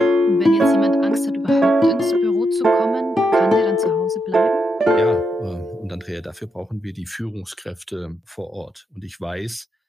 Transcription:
Already playing: C#4 F4 A4 C#5
0.45 E4
0.60 C#4 E4 A4 C#5
1.11 C#4 A4
1.48 C#4
1.62 C#4 E4 A4 C#5
1.82 E4
1.99 F4
2.13 F4 C5
2.64 E4 F4 A4 C5
3.17 G4
3.32 E4 F4 A4 C5
3.51 A4
3.83 F4 C5
4.34 E4 F4 A4 C5
4.80 D5
4.86 F4 A4
4.90 C5
4.94 A4

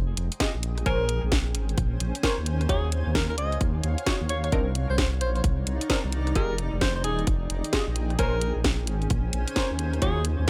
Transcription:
Already playing: F1 G#4
0.17 F1, closed hi-hat
0.32 closed hi-hat
0.40 F4 G4 G#4 D#5, kick, snare, closed hi-hat
0.55 A#1
0.63 C#4, closed hi-hat
0.78 cross-stick, closed hi-hat
0.82 C5
0.86 A#1 A#4 C5 C#5 G#5, kick, closed hi-hat
1.08 G#5, closed hi-hat
1.23 A#1
1.32 kick, cross-stick, snare, closed hi-hat
1.55 G#1, closed hi-hat
1.69 closed hi-hat
1.78 A#1, kick, closed hi-hat
2.00 A#1, closed hi-hat
2.15 closed hi-hat
2.23 A#4 C5 C#5 G#5, kick, snare, closed hi-hat
2.38 D#2
2.46 F5, closed hi-hat
2.53 C#5
2.61 cross-stick, closed hi-hat
2.69 D#2 D#4 F4 F#4 G#4 C#5, kick, closed hi-hat
2.92 closed hi-hat
3.07 D#2
3.11 A#4 F#5, kick, cross-stick, snare, closed hi-hat
3.30 A#4
3.38 C#2 D#5, closed hi-hat
3.52 closed hi-hat
3.61 D#2, kick, closed hi-hat
3.84 D#2, closed hi-hat
3.98 closed hi-hat
4.06 D#4 F4 F#4 C#5, kick, snare, closed hi-hat
4.21 D#2
4.29 C#5, closed hi-hat
4.44 C#5, cross-stick, closed hi-hat
4.52 C2 C4 D4 D#4 A#4, kick, closed hi-hat
4.72 D5, closed hi-hat
4.76 A#5
4.90 C2 C5
4.98 C5, kick, cross-stick, snare, closed hi-hat
5.21 A#1 C5, closed hi-hat
5.36 C5, closed hi-hat
5.44 C2, kick, closed hi-hat
5.67 C2, closed hi-hat
5.81 closed hi-hat
5.90 C4 D4 D#4 A#4, kick, snare, closed hi-hat
6.04 C2
6.12 closed hi-hat
6.27 cross-stick, closed hi-hat
6.35 F1 F4 G4 G#4 A#4 D#5, kick, closed hi-hat
6.41 G#4
6.55 G5, closed hi-hat
6.73 F1
6.81 C5, kick, cross-stick, snare, closed hi-hat
6.96 C5
7.04 D#1 G#4, closed hi-hat
7.19 closed hi-hat
7.27 F1, kick, closed hi-hat
7.50 F1, closed hi-hat
7.64 closed hi-hat
7.73 F4 G4 G#4 D#5, kick, snare, closed hi-hat
7.88 A#1
7.96 C#4, closed hi-hat
8.10 cross-stick, closed hi-hat
8.19 A#1 A#4 C5 C#5 G#5, kick, closed hi-hat
8.26 C5
8.37 G#5
8.41 closed hi-hat
8.56 A#1
8.64 kick, cross-stick, snare, closed hi-hat
8.87 G#1, closed hi-hat
9.02 closed hi-hat
9.10 A#1, kick, closed hi-hat
9.33 A#1, closed hi-hat
9.48 closed hi-hat
9.56 A#4 C5 C#5 G#5, kick, snare, closed hi-hat
9.71 D#2
9.79 F5, closed hi-hat
9.93 cross-stick, closed hi-hat
10.02 D#2 D#4 F4 F#4 G#4 C#5, kick, closed hi-hat
10.25 closed hi-hat
10.39 D#2

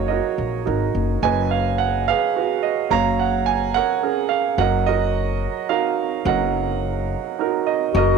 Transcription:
Already playing: F#1 F#3 D#4 F#4 A#4 C#5 D#5 F5
0.08 F#4 A#4 D#5
0.38 A#1
0.66 G#1 D#4 F#4 A#4
0.95 F#1
1.22 F#1 F#3 B4 D#5 G#5
1.51 F5
1.78 F#5
2.08 G#4 B4 F5
2.36 F#4 G#4 B4
2.63 D#5
2.90 F#1 F#3 C#5 F5 A#5
3.19 F#5
3.46 G#5
3.74 A#4 C#5 F#5
4.02 C#4 G#4 A#4
4.29 F5
4.58 F#1 F#3 A#4 D#5 F#5
4.86 F#4 A#4 D#5
5.69 D#4 F#4 A#4 F5
6.25 F#1 F#3 A#4 D#5 F#5
7.39 D#4 F#4 A#4
7.67 D#5
7.94 F#1 F#3 F#4 D#5
7.98 A#4

